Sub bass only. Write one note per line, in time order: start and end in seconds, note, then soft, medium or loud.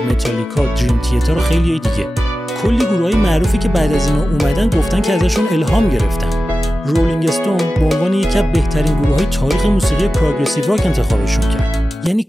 0.57 0.85 A1 medium
0.89 1.31 B1 loud
1.38 1.65 B1 loud
1.85 1.99 A1 loud
3.12 3.40 G#1 medium
3.44 3.86 F#1 loud
3.93 4.34 E1 medium
4.40 4.68 F#1 loud
4.72 5.00 F#1 loud
5.68 5.95 F#1 medium
6.00 6.42 E1 loud
6.48 6.76 E1 loud
6.96 7.10 F#1 medium
8.23 8.51 E1 medium
8.55 8.97 E1 loud
9.04 9.44 E1 medium
9.51 9.78 F#1 loud
9.83 10.10 E1 loud
10.78 11.06 G#1 medium
11.10 11.52 A1 loud
11.59 11.87 A1 loud